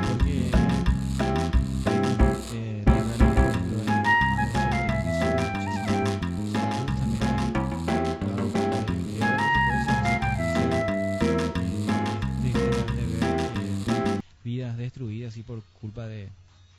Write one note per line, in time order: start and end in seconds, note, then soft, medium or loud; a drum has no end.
0.00 0.17 G#2 medium
0.00 0.10 F4 medium
0.00 0.10 G#4 medium
0.00 high timbale medium
0.04 short guiro medium
0.20 0.47 F2 medium
0.20 bombo low medium
0.20 high conga soft
0.20 high timbale medium
0.20 long guiro medium
0.37 high conga medium
0.53 0.80 C2 medium
0.53 0.77 C4 medium
0.53 0.77 F4 medium
0.53 0.77 G#4 medium
0.53 bombo low medium
0.53 bombo rim medium
0.53 high conga medium
0.53 low conga medium
0.53 high timbale medium
0.53 short guiro medium
0.69 high timbale medium
0.69 short guiro medium
0.86 1.37 C2 loud
0.86 bombo low medium
0.86 high timbale medium
0.86 long guiro medium
1.04 high conga soft
1.19 1.43 C4 medium
1.19 1.43 E4 medium
1.19 1.44 G4 medium
1.19 bombo rim medium
1.19 high conga medium
1.19 high timbale medium
1.19 short guiro medium
1.36 1.51 E2 medium
1.36 high timbale medium
1.36 short guiro medium
1.53 1.80 C2 medium
1.53 bombo low medium
1.53 high conga soft
1.53 high timbale medium
1.53 long guiro medium
1.85 2.13 G2 medium
1.85 2.10 C4 medium
1.85 2.10 E4 medium
1.85 2.10 G4 medium
1.85 bombo rim medium
1.85 high conga medium
1.85 high timbale medium
1.85 short guiro medium
2.03 high conga medium
2.03 high timbale medium
2.03 short guiro medium
2.19 2.33 C2 medium
2.19 2.30 C4 medium
2.19 2.30 E4 medium
2.19 2.30 G4 medium
2.19 bombo low medium
2.19 high conga medium
2.19 high timbale loud
2.19 long guiro medium
2.86 2.99 C2 medium
2.86 2.98 C4 medium
2.86 2.98 E4 medium
2.86 2.98 G4 medium
2.86 bombo low loud
2.86 high conga loud
2.86 high timbale medium
2.86 long guiro medium
3.20 3.33 C2 medium
3.20 3.31 C4 medium
3.20 3.31 E4 medium
3.20 3.31 G4 medium
3.20 bombo low medium
3.20 high conga loud
3.20 high timbale loud
3.36 3.50 C2 medium
3.36 3.47 C4 medium
3.36 3.47 E4 medium
3.36 3.48 G4 medium
3.36 bombo low medium
3.36 high conga loud
3.36 high timbale medium
3.36 long guiro loud
3.54 3.67 F2 medium
3.54 high timbale medium
3.54 long guiro medium
3.71 4.11 G#2 medium
3.71 high conga soft
3.87 4.11 C4 medium
3.87 4.11 F4 medium
3.87 4.11 G#4 medium
3.87 4.03 G#5 medium
3.87 high conga medium
3.87 high timbale medium
3.87 short guiro medium
4.04 4.35 A#5 loud
4.04 high timbale medium
4.04 short guiro medium
4.21 4.48 C2 medium
4.21 high conga soft
4.21 high timbale medium
4.21 long guiro medium
4.37 4.43 G#5 medium
4.37 high conga medium
4.54 4.81 C2 medium
4.54 4.78 C4 medium
4.54 4.78 F4 medium
4.54 4.78 G#4 medium
4.54 4.74 G#5 medium
4.54 high conga medium
4.54 high timbale medium
4.54 low timbale medium
4.54 short guiro medium
4.72 4.90 F5 medium
4.72 high conga medium
4.72 high timbale medium
4.72 short guiro medium
4.87 5.01 C2 loud
4.87 5.04 E5 medium
4.87 high timbale medium
4.87 long guiro medium
5.04 5.44 E2 medium
5.04 5.40 E5 medium
5.04 high conga soft
5.21 5.44 C4 medium
5.21 5.45 E4 medium
5.21 5.45 G4 medium
5.21 high conga medium
5.21 high timbale medium
5.21 short guiro medium
5.38 5.68 G5 medium
5.38 high timbale medium
5.38 short guiro medium
5.54 5.81 G2 medium
5.54 high conga soft
5.54 high timbale medium
5.54 long guiro medium
5.67 5.78 A#5 medium
5.72 high conga medium
5.76 5.87 G5 medium
5.85 6.15 G2 medium
5.85 6.11 C4 medium
5.85 6.11 E4 medium
5.85 6.12 G4 medium
5.85 5.95 E5 medium
5.85 high conga medium
5.85 high timbale medium
5.85 low timbale medium
5.85 short guiro medium
5.94 6.04 G5 medium
6.05 high timbale medium
6.05 short guiro medium
6.21 6.35 F2 medium
6.21 high timbale medium
6.21 long guiro medium
6.37 6.78 G#2 medium
6.37 high conga soft
6.54 6.78 C4 medium
6.54 6.78 F4 medium
6.54 6.78 G#4 medium
6.54 high conga medium
6.54 high timbale medium
6.54 short guiro medium
6.71 high timbale medium
6.71 short guiro medium
6.88 7.15 C2 medium
6.88 high conga soft
6.88 high timbale medium
6.88 long guiro medium
7.06 high conga medium
7.21 7.48 C2 medium
7.21 7.44 C4 medium
7.21 7.45 F4 medium
7.21 7.45 G#4 medium
7.21 high conga medium
7.21 high timbale medium
7.21 low timbale medium
7.21 short guiro medium
7.38 high conga medium
7.38 high timbale medium
7.38 short guiro medium
7.55 7.69 C2 medium
7.55 high timbale loud
7.55 long guiro medium
7.72 8.12 E2 medium
7.72 high conga soft
7.72 high timbale medium
7.87 8.11 C4 medium
7.87 8.11 E4 medium
7.87 8.12 G4 loud
7.87 high conga medium
7.87 low timbale medium
7.87 short guiro medium
8.05 short guiro medium
8.21 8.48 G2 medium
8.21 high conga soft
8.21 low timbale medium
8.21 long guiro medium
8.38 high conga medium
8.38 low timbale medium
8.54 8.82 G2 medium
8.54 8.78 C4 medium
8.54 8.78 E4 medium
8.54 8.78 G4 medium
8.54 high conga medium
8.54 low timbale medium
8.54 short guiro medium
8.72 high conga medium
8.72 low timbale medium
8.72 short guiro medium
8.88 9.02 F2 medium
8.88 high timbale medium
8.88 long guiro medium
9.05 9.45 G#2 medium
9.05 high conga soft
9.21 9.45 C4 medium
9.21 9.45 F4 medium
9.21 9.45 G#4 medium
9.21 9.40 G#5 medium
9.21 high conga medium
9.21 high timbale medium
9.21 short guiro medium
9.38 9.72 A#5 loud
9.38 high timbale medium
9.38 short guiro medium
9.55 9.82 C2 medium
9.55 high conga soft
9.55 high timbale medium
9.55 long guiro medium
9.70 9.85 G#5 medium
9.70 high conga medium
9.85 10.15 C2 medium
9.85 10.12 C4 medium
9.85 10.12 F4 medium
9.85 10.02 G#5 medium
9.85 high conga medium
9.85 high timbale medium
9.85 low timbale medium
9.85 short guiro medium
9.90 10.13 G#4 medium
10.03 10.20 F5 medium
10.03 high conga medium
10.03 high timbale medium
10.03 short guiro medium
10.21 10.35 C2 medium
10.21 10.37 G5 medium
10.21 high timbale medium
10.21 long guiro medium
10.37 10.79 E2 medium
10.37 10.69 E5 medium
10.37 high conga soft
10.55 10.79 C4 medium
10.55 10.79 E4 medium
10.55 10.79 G4 medium
10.55 high conga medium
10.55 high timbale medium
10.55 short guiro medium
10.71 11.34 E5 medium
10.71 high timbale medium
10.71 short guiro medium
10.88 11.15 G2 medium
10.88 high conga soft
10.88 high timbale medium
10.88 long guiro medium
11.20 11.48 E2 medium
11.20 11.45 C4 medium
11.20 11.45 E4 medium
11.20 11.45 A#4 medium
11.20 high conga medium
11.20 high timbale medium
11.20 short guiro medium
11.38 high conga medium
11.38 high timbale medium
11.38 short guiro medium
11.55 11.69 F2 loud
11.55 high timbale medium
11.55 long guiro medium
11.71 12.12 G#2 medium
11.71 high conga soft
11.88 12.12 C4 medium
11.88 12.12 F4 medium
11.88 12.12 G#4 medium
11.88 high conga medium
11.88 high timbale medium
11.88 short guiro medium
12.06 high timbale medium
12.06 short guiro medium
12.22 12.49 C2 medium
12.22 high conga soft
12.22 high timbale medium
12.22 long guiro medium
12.38 high conga medium
12.54 12.81 C2 medium
12.54 12.78 C4 medium
12.54 12.79 F4 medium
12.54 12.79 A#4 medium
12.54 high conga medium
12.54 high timbale medium
12.54 short guiro medium
12.72 high conga medium
12.72 high timbale medium
12.72 short guiro medium
12.88 13.02 C2 medium
12.88 high timbale medium
12.88 long guiro medium
13.04 13.45 E2 medium
13.04 high conga soft
13.21 13.45 C4 medium
13.21 13.45 E4 medium
13.21 13.46 G4 loud
13.21 high conga medium
13.21 high timbale medium
13.21 short guiro medium
13.38 high timbale medium
13.38 short guiro medium
13.54 13.82 G2 medium
13.54 high conga soft
13.54 high timbale medium
13.54 long guiro medium
13.87 14.03 A#2 medium
13.87 14.12 C4 medium
13.87 14.12 E4 medium
13.87 14.13 G4 medium
13.87 high conga medium
13.87 high timbale medium
13.87 low timbale medium
13.87 short guiro medium
14.04 14.20 G2 medium
14.04 high conga medium
14.04 high timbale medium
14.04 short guiro medium